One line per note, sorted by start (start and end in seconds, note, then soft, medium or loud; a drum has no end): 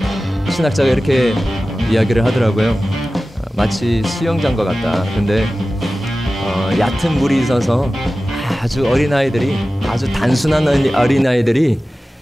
0.00 0.13 G1 loud
0.00 0.12 G2 loud
0.00 0.13 G3 loud
0.00 kick loud
0.00 crash loud
0.14 muted picked electric bass stroke soft
0.14 muted distorted electric guitar stroke medium
0.24 0.45 G1 medium
0.24 0.42 G2 medium
0.37 kick medium
0.46 0.57 F2 loud
0.46 0.57 F3 medium
0.46 0.57 F4 medium
0.46 snare loud
0.46 open hi-hat medium
0.57 muted distorted electric guitar stroke medium
0.57 muted picked electric bass stroke soft
0.69 0.80 G1 medium
0.69 0.78 G2 medium
0.80 0.91 G1 loud
0.80 0.89 G2 medium
0.80 0.90 G3 loud
0.90 muted distorted electric guitar stroke medium
0.90 muted picked electric bass stroke soft
0.90 kick loud
0.90 open hi-hat medium
1.01 1.13 G1 medium
1.01 1.13 G2 medium
1.11 1.35 A#1 medium
1.11 1.34 A#2 loud
1.11 1.34 A#3 loud
1.35 1.46 G1 medium
1.35 1.44 G2 medium
1.35 snare loud
1.35 open hi-hat medium
1.45 1.57 G1 loud
1.45 1.56 G2 medium
1.45 1.57 G3 loud
1.58 muted distorted electric guitar stroke medium
1.58 muted picked electric bass stroke soft
1.58 kick medium
1.69 muted distorted electric guitar stroke medium
1.69 muted picked electric bass stroke soft
1.79 1.91 A#1 loud
1.79 1.90 A#2 medium
1.79 1.91 A#3 medium
1.79 kick loud
1.79 open hi-hat medium
1.91 2.02 G1 medium
1.91 2.00 G2 medium
2.02 2.24 G1 medium
2.02 2.20 G2 medium
2.15 kick medium
2.25 2.36 G1 loud
2.25 2.35 G2 medium
2.25 2.36 G3 medium
2.25 snare medium
2.25 open hi-hat medium
2.37 2.47 G1 medium
2.37 2.47 G2 medium
2.48 muted distorted electric guitar stroke medium
2.48 muted picked electric bass stroke soft
2.58 2.69 A#1 loud
2.58 2.69 A#2 medium
2.58 2.69 A#3 loud
2.69 2.80 G1 medium
2.69 2.80 G2 medium
2.69 kick loud
2.69 open hi-hat medium
2.81 2.91 G1 medium
2.81 2.92 G2 medium
2.92 3.03 D2 medium
2.92 3.02 D3 loud
2.92 3.02 D4 loud
3.02 muted distorted electric guitar stroke medium
3.02 muted picked electric bass stroke soft
3.14 snare loud
3.14 open hi-hat medium
3.37 kick medium
3.58 3.69 G1 medium
3.58 3.69 G2 loud
3.58 3.69 G3 medium
3.58 kick loud
3.58 open hi-hat medium
3.70 muted distorted electric guitar stroke medium
3.70 muted picked electric bass stroke soft
3.81 4.01 G1 medium
3.81 3.99 G2 medium
3.93 kick medium
4.03 4.14 F2 medium
4.03 4.14 F3 medium
4.03 4.14 F4 loud
4.03 snare loud
4.03 open hi-hat medium
4.15 muted picked electric bass stroke soft
4.15 muted distorted electric guitar stroke medium
4.25 4.35 G1 medium
4.25 4.36 G2 medium
4.36 4.46 G1 loud
4.36 4.47 G2 medium
4.36 4.48 G3 loud
4.48 muted picked electric bass stroke soft
4.48 muted distorted electric guitar stroke medium
4.48 kick loud
4.48 open hi-hat medium
4.59 4.69 G1 medium
4.59 4.70 G2 medium
4.70 4.90 A#1 medium
4.70 4.91 A#2 loud
4.70 4.91 A#3 medium
4.92 5.03 G1 medium
4.92 5.02 G2 medium
4.92 snare loud
4.92 open hi-hat medium
5.03 5.14 G1 medium
5.03 5.13 G2 medium
5.03 5.14 G3 loud
5.15 muted picked electric bass stroke soft
5.15 muted distorted electric guitar stroke medium
5.15 kick medium
5.26 muted picked electric bass stroke soft
5.26 muted distorted electric guitar stroke medium
5.37 5.47 A#1 loud
5.37 5.47 A#2 loud
5.37 5.48 A#3 loud
5.37 kick loud
5.37 open hi-hat medium
5.47 5.58 G1 medium
5.47 5.58 G2 medium
5.59 5.80 G1 medium
5.59 5.77 G2 medium
5.71 kick medium
5.81 5.91 G1 medium
5.81 5.91 G2 medium
5.81 5.92 G3 medium
5.81 snare medium
5.81 open hi-hat medium
5.92 6.02 G1 medium
5.92 6.03 G2 medium
6.03 6.24 A#1 loud
6.03 6.24 A#2 loud
6.03 6.25 A#3 loud
6.25 6.47 G1 medium
6.25 6.47 G2 medium
6.25 6.47 G3 loud
6.25 kick loud
6.25 open hi-hat medium
6.46 6.58 F2 loud
6.46 6.58 F3 loud
6.46 6.58 F4 loud
6.58 6.69 G1 medium
6.58 6.69 G2 medium
6.58 6.69 G3 loud
6.70 6.91 A#1 loud
6.70 6.92 A#2 medium
6.70 6.92 A#3 medium
6.70 snare loud
6.70 open hi-hat medium
6.92 7.14 F1 medium
6.92 7.13 F2 medium
6.92 7.13 F3 loud
6.92 kick medium
7.13 7.36 G1 medium
7.13 7.35 G2 medium
7.13 7.36 G3 loud
7.13 kick loud
7.13 snare loud
7.13 open hi-hat soft
7.36 7.47 D2 medium
7.36 7.48 D3 medium
7.36 7.48 D4 medium
7.49 7.59 G1 medium
7.49 7.59 G2 medium
7.59 7.80 G1 medium
7.59 7.78 G2 medium
7.59 snare medium
7.59 open hi-hat soft
7.83 muted picked electric bass stroke soft
7.83 muted distorted electric guitar stroke medium
7.83 kick medium
7.93 8.03 C2 loud
7.93 8.04 C3 medium
7.93 8.04 C4 medium
8.04 8.14 G1 medium
8.04 8.15 G2 medium
8.04 kick loud
8.04 snare loud
8.04 open hi-hat medium
8.15 8.26 G1 medium
8.15 8.27 G2 medium
8.27 8.37 D2 medium
8.27 8.38 D3 medium
8.27 8.38 D4 medium
8.27 kick medium
8.49 snare loud
8.49 open hi-hat medium
8.71 8.82 G1 medium
8.71 8.82 G2 medium
8.83 8.93 D2 medium
8.83 8.93 D3 medium
8.83 8.94 D4 medium
8.94 9.05 G1 medium
8.94 9.05 G2 medium
8.94 kick loud
8.94 snare loud
8.94 open hi-hat medium
9.06 muted picked electric bass stroke soft
9.06 muted distorted electric guitar stroke medium
9.27 9.38 G1 medium
9.27 9.36 G2 medium
9.38 9.50 G1 medium
9.38 9.47 G2 medium
9.38 snare medium
9.38 open hi-hat medium
9.49 9.61 G1 loud
9.49 9.58 G2 medium
9.49 9.60 G3 loud
9.59 9.82 G1 medium
9.59 9.78 G2 medium
9.59 kick medium
9.81 9.94 A#1 medium
9.81 9.93 A#2 medium
9.81 9.93 A#3 medium
9.81 kick loud
9.81 snare loud
9.81 open hi-hat medium
9.93 10.05 G1 medium
9.93 10.04 G2 medium
10.05 10.17 G1 medium
10.05 10.14 G2 loud
10.05 10.16 G3 loud
10.05 kick medium
10.15 10.28 G1 medium
10.15 10.25 G2 medium
10.26 muted distorted electric guitar stroke medium
10.26 snare loud
10.26 open hi-hat medium
10.38 10.50 G1 medium
10.38 10.50 G2 medium
10.48 10.72 F2 medium
10.48 10.71 F3 medium
10.48 10.71 F4 loud
10.48 kick medium
10.70 10.94 G1 loud
10.70 10.93 G2 medium
10.70 10.94 G3 loud
10.70 kick loud
10.70 snare loud
10.70 open hi-hat medium
10.94 11.06 D2 medium
10.94 11.05 D3 medium
10.94 11.05 D4 medium
11.05 11.17 G1 medium
11.05 11.15 G2 medium
11.16 11.22 G1 medium
11.16 11.22 G2 medium
11.16 snare loud
11.16 open hi-hat medium